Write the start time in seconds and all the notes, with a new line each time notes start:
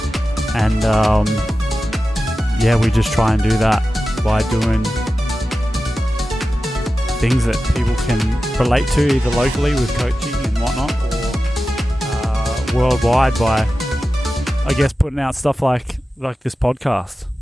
Already playing: F#3 A3 C#4 D4
0.03 D2, closed hi-hat, maracas
0.14 C#5 D5 D6, kick, clap, closed hi-hat, maracas
0.26 D5, closed hi-hat
0.37 D2 D5 D6, open hi-hat, mid tom, maracas
0.48 D2 F#5, open hi-hat, maracas
0.59 G#3 E4 E5 E6, kick, closed hi-hat, maracas
0.70 clap, closed hi-hat
0.81 A1 G#4, open hi-hat, maracas
0.93 A1 C#5 C#6, closed hi-hat, maracas
1.04 A4, kick, clap, closed hi-hat, maracas
1.15 A1 C#5, closed hi-hat
1.26 C#5 C#6, open hi-hat, mid tom, maracas
1.38 A1 E5, closed hi-hat, maracas
1.49 E4, kick, closed hi-hat, maracas
1.60 C#5 C#6, closed hi-hat, mid tom
1.71 A1 G#4, open hi-hat, maracas
1.82 A1, closed hi-hat, maracas
1.93 A4 E5 E6, kick, clap, closed hi-hat, maracas
2.05 C#5, closed hi-hat
2.16 E1 G#5 G#6, open hi-hat, mid tom, maracas
2.27 E2 E5, open hi-hat, maracas
2.38 E3 B3 E4 F#4 F#5 F#6, kick, closed hi-hat, maracas
2.50 closed hi-hat
2.60 E1 F#4, open hi-hat, maracas
2.72 E1 D5 D6, closed hi-hat, maracas
2.83 G#4, kick, clap, closed hi-hat, maracas
2.94 E1 B4, closed hi-hat
3.06 D5 D6, open hi-hat, mid tom, maracas
3.17 E1 E5, closed hi-hat, maracas
3.28 E4, kick, closed hi-hat, maracas
3.39 F#5 F#6, closed hi-hat
3.50 E1 F#4, open hi-hat, maracas
3.61 E1, closed hi-hat, maracas
3.73 G#4 F#5 F#6, kick, clap, closed hi-hat, maracas
3.84 B4, closed hi-hat
3.95 E1 F#5 F#6, open hi-hat, mid tom, maracas
4.06 E1 E5, open hi-hat, maracas
4.17 D3 A3 F#4 D5 D6, kick, closed hi-hat, maracas
4.29 clap, closed hi-hat
4.40 B1 A4, open hi-hat, maracas
4.51 B1 B4 B5, closed hi-hat, maracas
4.62 B4, kick, clap, closed hi-hat, maracas
4.73 B1 D5, closed hi-hat
4.85 B4 B5, open hi-hat, mid tom, maracas
4.96 B1 F#5, closed hi-hat, maracas
5.07 F#4, kick, closed hi-hat, maracas
5.18 D5 D6, closed hi-hat, mid tom
5.29 B1 A4, open hi-hat, maracas
5.40 B1, closed hi-hat, maracas
5.51 B4 D5 D6, kick, clap, closed hi-hat, maracas
5.63 D5, closed hi-hat
5.74 B1 D5 D6, open hi-hat, mid tom, maracas
5.85 B1 F#5, open hi-hat, maracas
5.97 E3 C#4 E4 C#5 C#6, kick, closed hi-hat, maracas
6.08 closed hi-hat
6.19 F#1 F#4, open hi-hat, maracas
6.30 F#1 A4 A5, closed hi-hat, maracas
6.41 A4, kick, clap, closed hi-hat, maracas
6.53 F#1 C#5, closed hi-hat
6.64 A4 A5, open hi-hat, mid tom, maracas
6.75 F#1 E5, closed hi-hat, maracas
6.86 E4, kick, closed hi-hat, maracas
6.97 C#5 C#6, closed hi-hat
7.08 F#1 F#4, open hi-hat, maracas
7.20 F#1, closed hi-hat, maracas
7.31 A4 C#5 C#6, kick, clap, closed hi-hat, maracas
7.42 C#5, closed hi-hat
7.53 F#1 C#5 C#6, open hi-hat, mid tom, maracas
7.64 F#1 E5, open hi-hat, maracas
7.76 G#3 B3 E4 B4 B5, kick, closed hi-hat, maracas
7.87 clap, closed hi-hat
7.98 E1 F#4, open hi-hat, maracas
8.09 E1 G#4 G#5, closed hi-hat, maracas
8.20 G#4, kick, clap, closed hi-hat, maracas
8.32 E1 B4, closed hi-hat
8.43 G#4 G#5, open hi-hat, mid tom, maracas
8.54 E1 E5, closed hi-hat, maracas
8.65 E4, kick, closed hi-hat, reverse cymbal, maracas
8.76 B4 B5, closed hi-hat, mid tom
8.87 E1 B4, open hi-hat, maracas
8.99 E2, closed hi-hat, maracas
9.10 A4 A5, kick, clap, closed hi-hat, maracas
9.21 G#4, closed hi-hat
9.32 E1 E4 F#4 F#5, open hi-hat, mid tom, maracas
9.44 E1 B4, open hi-hat, maracas
9.55 C#3 F#3 A3 E4 E5 E6, kick, closed hi-hat, crash, ride, maracas
9.66 closed hi-hat
9.77 F#1 F#4, open hi-hat, ride, maracas
9.88 F#1 C#5 C#6, closed hi-hat, maracas
9.99 A4, kick, clap, closed hi-hat, ride, maracas
10.11 F#1 C#5, closed hi-hat
10.22 C#5 C#6, open hi-hat, mid tom, ride, maracas
10.33 F#1 E5, closed hi-hat, maracas
10.44 E4, kick, closed hi-hat, ride, maracas
10.55 E5 E6, closed hi-hat
10.67 F#1 F#4, open hi-hat, ride, maracas
10.78 F#1, closed hi-hat, maracas
10.89 A4 E5 E6, kick, clap, closed hi-hat, ride, maracas
11.00 C#5, closed hi-hat
11.11 F#1 E5 E6, open hi-hat, mid tom, ride, maracas
11.23 F#1 E5, open hi-hat, maracas
11.33 E3 G#3 C#4 E4 C#5 C#6, kick, closed hi-hat, ride, maracas
11.45 clap, closed hi-hat
11.56 C#2 G#4, open hi-hat, ride, maracas
11.67 C#2 G#4 G#5, closed hi-hat, maracas
11.79 C#5, kick, clap, closed hi-hat, ride, maracas
11.90 C#2 E5, closed hi-hat
12.01 G#4 G#5, open hi-hat, mid tom, ride, maracas
12.12 C#2 G#5, closed hi-hat, maracas
12.23 E4, kick, closed hi-hat, ride, maracas
12.35 C#5 C#6, closed hi-hat, mid tom
12.46 C#2 G#4, open hi-hat, ride, maracas
12.57 C#2, closed hi-hat, maracas
12.68 C#5 C#6, kick, clap, closed hi-hat, ride, maracas
12.79 E5, closed hi-hat
12.90 C#2 C#5 C#6, open hi-hat, mid tom, ride, maracas
13.02 C#2 G#5, open hi-hat, maracas
13.13 F#3 A3 D4 F#4 D5 D6, kick, closed hi-hat, ride, maracas
13.24 closed hi-hat
13.35 D2 A4, open hi-hat, ride, maracas
13.46 D2 B4 B5, closed hi-hat, maracas
13.57 C#5, kick, clap, closed hi-hat, ride, maracas
13.69 D2 D5, closed hi-hat
13.80 B4 B5, open hi-hat, mid tom, ride, maracas
13.91 D2 F#5, closed hi-hat, maracas
14.03 F#4, kick, closed hi-hat, ride, maracas
14.14 D5 D6, closed hi-hat
14.25 D2 A4, open hi-hat, ride, maracas
14.36 D2, closed hi-hat, maracas
14.47 C#5 D5 D6, kick, clap, closed hi-hat, ride, maracas
14.59 D5, closed hi-hat
14.69 D2 D5 D6, open hi-hat, mid tom, ride, maracas
14.81 D2 F#5, open hi-hat, maracas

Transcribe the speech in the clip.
And um, yeah, we just try and do that by doing things that people can relate to, either locally with coaching and whatnot, or uh, worldwide by, I guess, putting out stuff like like this podcast.